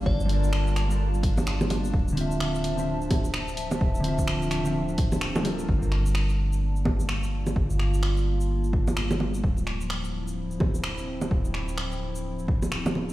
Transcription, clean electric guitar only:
X:1
M:4/4
L:1/16
Q:"Swing 16ths" 1/4=128
K:Gdor
V:1 name="Clean electric guitar"
z2 [G,FAB]4- [G,FAB] [G,FAB] z8 | z2 [D,CFe]4- [D,CFe] [D,CFe] z8 | z2 [D,CFe]4- [D,CFe] [D,CFe] z6 [G,FAB]2- | [G,FAB]2 z12 z2 |
z16 | z16 | z16 |]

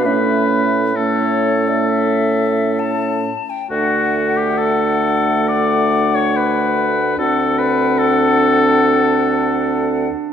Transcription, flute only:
X:1
M:4/4
L:1/16
Q:1/4=69
K:D
V:1 name="Flute"
e4 c3 d e4 a3 g | f16 | f12- f2 z2 |]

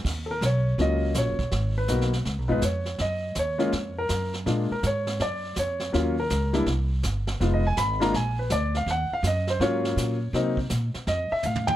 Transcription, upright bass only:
X:1
M:4/4
L:1/8
Q:"Swing" 1/4=163
K:Ebm
V:1 name="Upright bass" clef=bass
E,,2 C,,2 D,,2 (3B,,, G,,, E,,, | A,,,2 C,,2 (3D,, C,, A,,, F,,2 | G,,2 E,,2 F,,2 G,,2 | B,, z A,,2 G,,2 F,,2 |
E,,2 D,,2 =C,,2 =G,,,2 | F,,,2 A,,,2 B,,,2 =D,,2 | E,, z G,,2 A,,2 B,,2 | =C,2 B,, z F,, z =A,,2 |]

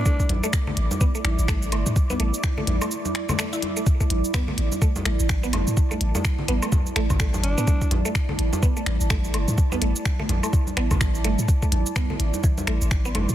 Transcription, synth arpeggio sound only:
X:1
M:4/4
L:1/16
Q:"Swing 16ths" 1/4=126
K:Am
V:1 name="Synth arpeggio sound"
A, z2 A, z A, z2 B, A, z2 A, z A, z | z B, A, z2 A, z A, z3 A, A, E z A, | z A, z2 B, A, z2 A, z A, z2 B, A, z | z A, z A, z2 B, A, z2 A, z A, z2 B, |
A, z2 A, z A, z2 B, A, z2 A, z A, z | z B, A, z2 A, z A, z2 B, A, z2 A, z | z A, z2 B, A, z2 E, z A, z2 B, A, z |]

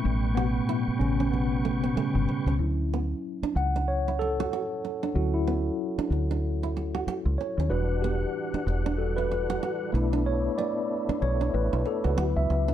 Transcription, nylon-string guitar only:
X:1
M:4/4
L:1/16
Q:"Swing 16ths" 1/4=94
K:D
V:1 name="Nylon-string guitar"
z2 F z E z2 C z2 A, B, A, z2 C | z2 B, z2 D z D z E z F F z2 D | z2 B, z2 D z D z E z F F z2 C | z2 B, z2 D z D z E z F F z2 D |
z2 B, z2 D z D z E z F F z2 D |]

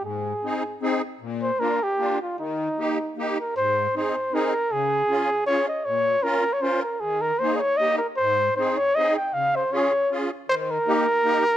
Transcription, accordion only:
X:1
M:3/4
L:1/8
Q:"Swing" 1/4=156
K:Eb
V:1 name="Accordion"
A,,2 [CEA] z [CEA] z | B,,2 [B,DF] z [B,DF] z | E,2 [B,EG] z [B,EG] z | [K:Ab] A,,2 [CEA] z [CEA] z |
D,2 [DFA] z [DFA] z | B,,2 [DFB] z [DFB] z | E,2 [B,EA] z [B,EG] z | A,,2 [CEA] z [CEA] z |
D,2 [DFA] z [DFA] z | E,2 [B,EG] z [B,EG] z |]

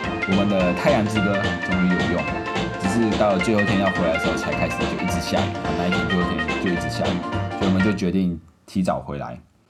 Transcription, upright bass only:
X:1
M:4/4
L:1/8
Q:"Swing" 1/4=214
K:Bb
V:1 name="Upright bass" clef=bass
F,,, z A,,, z C,, z D,, z | B,,, F,, F,, z F,, z G,,, z | F,,, z A,,, z C,, z D,, z | F,,, C,, C,, z C,, z C,, z |
B,,, z D,, z F,, z G,, z | F,,, z A,,, z C,, z C,, z | B,,, E,, F,, z G,, z G,, B,,, | z8 |]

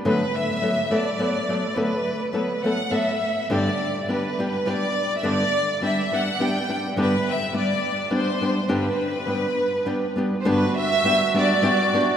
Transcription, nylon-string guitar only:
X:1
M:3/4
L:1/8
Q:1/4=104
K:G
V:1 name="Nylon-string guitar"
[D,F,A,B,A] z [F,A,B,A] [F,A,B,A] [F,A,B,A] [F,A,B,A] | [D,F,A,B,A] z [F,A,B,A] [F,A,B,A] [F,A,B,A] z | [G,,D,G,B,DG] z [G,B,DG] [G,B,DG] [G,B,DG] z | [G,,D,G,B,DG] z [G,B,DG] [G,B,DG] [G,B,DG] [G,B,DG] |
[G,,D,G,B,DG] z [G,B,DG] z [G,B,DG] [G,B,DG] | [G,,D,G,B,DG] z [G,B,DG] z [G,B,DG] [G,B,DG] | [G,,D,G,B,DG] z [G,B,DG] [G,B,DG] [G,B,DG] [G,B,DG] |]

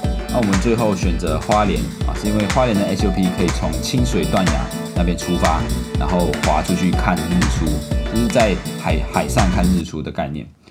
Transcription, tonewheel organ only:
X:1
M:4/4
L:1/16
Q:"Swing 16ths" 1/4=122
K:Bm
V:1 name="Tonewheel organ"
[B,GA]3 [B,GA]3 [B,GA] z [B,GA] z3 [B,GA] z3 | [B,DA]3 [B,DA]3 [B,DA] z [B,DA] z [B,DA]3 [B,DA] z2 | [B,DA]3 [B,DA]3 [B,DA] z [B,DA] z [B,DA]3 [B,DA] z2 | [B,DA]3 [B,DA]3 [B,DA] z [B,DA] z [B,DA]3 [B,DA] z2 |
[B,DA]3 [B,DA]3 [B,DA] z [B,DA] z3 [B,DF] z3 |]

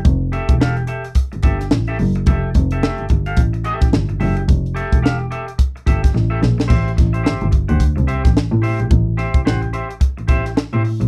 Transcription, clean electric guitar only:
X:1
M:4/4
L:1/16
Q:"Swing 16ths" 1/4=108
K:Am
V:1 name="Clean electric guitar"
z2 [GAe] z [GAf] z [GAe] z3 [GAe] z2 [GAe] z2 | [GAe] z2 [GAe] [GAe] z2 [GAf] z2 [GAe] z3 [GAe] z | z2 [GAe] z [GAf] z [GAe] z3 [GAe] z2 [GAe] z2 | [Gce] z2 [Gce] [Gce] z2 [Gc^f] z2 [Gce] z3 [Gce] z |
z2 [Gce] z [Gc^f] z [Gce] z3 [Gce] z2 [Gce] z2 |]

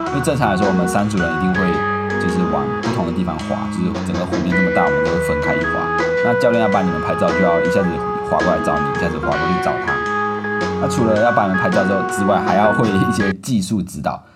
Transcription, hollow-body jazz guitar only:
X:1
M:4/4
L:1/8
Q:"Swing" 1/4=108
K:G#m
V:1 name="Hollow-body jazz guitar"
z2 [G,B,FA] z4 [G,B,FA]- | [G,B,FA]2 [G,B,FA] z4 [E,B,D]- | [E,B,D]2 z [E,B,D]3 z2 | z2 [E,B,D] z3 [E,B,D] z |
[G,B,FA] z6 [G,B,FA] | z2 [G,B,FA] z2 [G,B,FA] z2 |]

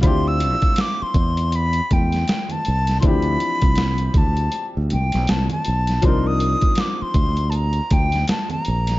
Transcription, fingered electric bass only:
X:1
M:4/4
L:1/16
Q:"Swing 16ths" 1/4=80
K:Dm
V:1 name="Fingered electric bass" clef=bass
D,,3 z3 E,,4 E,,2 z2 C,,2 | D,,2 z C,,3 D,,2 z D,, C,, =B,,, C,, z B,,,2 | C,,3 z3 D,,4 D,,2 z2 B,,,2 |]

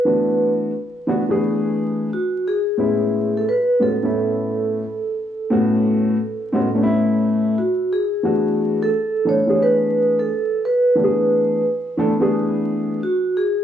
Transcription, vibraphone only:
X:1
M:4/4
L:1/16
Q:"Swing 16ths" 1/4=88
K:Emix
V:1 name="Vibraphone"
B4 z8 F2 G2- | G3 A B2 A8- A2- | A12 F2 G2- | G3 A3 c2 B3 A3 B2- |
B4 z8 F2 G2 |]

